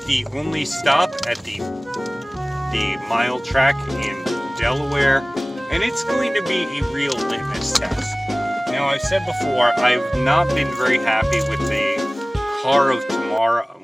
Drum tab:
RD |------|------|------|x-x-x-|
SD |------|------|------|--o-o-|
BD |------|------|------|o-----|

RD |xxx-x-|x-x-x-|xxx-x-|x-x-x-|
SD |--o-o-|--o-o-|--o-o-|--o-o-|
BD |o-----|o-----|o-----|o-----|

RD |xxx-x-|x-x-x-|xxx-x-|xxx-x-|
SD |--o-o-|--o-o-|--o-o-|--o-o-|
BD |o-----|o-----|o-----|o-----|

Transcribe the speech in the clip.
the only stop at the the mile track in Delaware, and it's going to be a real litmus test. Now, I've said before, I've not been very happy with the car of tomorrow.